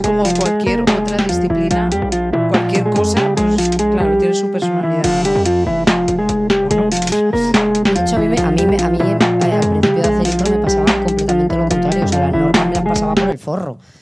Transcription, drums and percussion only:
0.04 closed hi-hat medium
0.25 closed hi-hat soft
0.25 open hi-hat medium
0.30 closed hi-hat medium
0.35 closed hi-hat medium
0.41 closed hi-hat medium
0.46 closed hi-hat medium
0.87 snare loud
0.87 clap medium
0.87 closed hi-hat medium
1.08 closed hi-hat medium
1.19 snare medium
1.29 closed hi-hat medium
1.71 closed hi-hat medium
1.92 closed hi-hat medium
2.12 closed hi-hat medium
2.54 snare loud
2.54 clap medium
2.54 closed hi-hat medium
2.75 closed hi-hat medium
2.96 closed hi-hat medium
3.17 snare medium
3.37 closed hi-hat medium
3.58 closed hi-hat medium
3.58 open hi-hat medium
3.65 closed hi-hat medium
3.72 closed hi-hat medium
3.79 closed hi-hat medium
5.04 closed hi-hat medium
5.04 crash loud
5.25 closed hi-hat medium
5.46 closed hi-hat medium
5.87 snare loud
5.87 clap loud
5.87 closed hi-hat medium
6.08 closed hi-hat medium
6.29 closed hi-hat medium
6.50 snare medium
6.71 closed hi-hat medium
6.92 closed hi-hat soft
6.92 open hi-hat medium
6.97 closed hi-hat medium
7.02 closed hi-hat medium
7.07 closed hi-hat medium
7.12 closed hi-hat medium
7.54 snare loud
7.54 clap loud
7.54 closed hi-hat medium
7.75 closed hi-hat medium
7.85 snare medium
7.96 closed hi-hat medium
8.37 closed hi-hat medium
8.58 closed hi-hat medium
8.79 closed hi-hat medium
9.21 snare loud
9.21 clap medium
9.21 closed hi-hat medium
9.41 closed hi-hat medium
9.62 closed hi-hat medium
9.83 snare medium
10.04 closed hi-hat medium
10.25 closed hi-hat medium
10.25 open hi-hat medium
10.32 closed hi-hat medium
10.39 closed hi-hat soft
10.46 closed hi-hat medium
10.87 snare loud
10.87 clap loud
10.87 closed hi-hat medium
11.08 closed hi-hat soft
11.19 closed hi-hat medium
11.29 closed hi-hat medium
11.71 closed hi-hat medium
11.92 closed hi-hat medium
12.12 closed hi-hat medium
12.54 snare loud
12.54 clap loud
12.54 closed hi-hat medium
12.75 closed hi-hat medium
12.96 closed hi-hat medium
13.17 snare medium

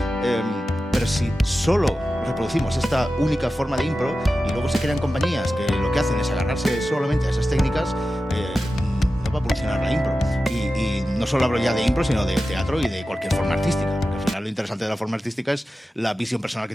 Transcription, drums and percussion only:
0.68 floor tom medium
0.94 snare loud
1.16 floor tom medium
1.40 kick loud
1.40 floor tom medium
1.64 floor tom medium
1.88 kick loud
1.88 floor tom loud
2.59 floor tom medium
2.84 snare loud
3.78 floor tom medium
4.25 kick medium
4.49 floor tom medium
4.75 snare loud
4.97 floor tom medium
5.21 floor tom medium
5.45 floor tom medium
5.69 floor tom loud
6.40 floor tom medium
6.65 snare loud
7.59 kick medium
7.59 floor tom medium
8.31 floor tom medium
8.56 snare loud
8.78 floor tom medium
9.02 kick loud
9.02 floor tom medium
9.26 floor tom medium
9.50 kick loud
9.50 floor tom loud
10.21 floor tom medium
10.46 snare loud
11.40 floor tom medium
11.88 kick loud
12.12 floor tom medium
12.37 snare loud
12.59 floor tom medium
12.83 floor tom medium
13.31 floor tom loud
14.02 floor tom medium
14.27 snare loud

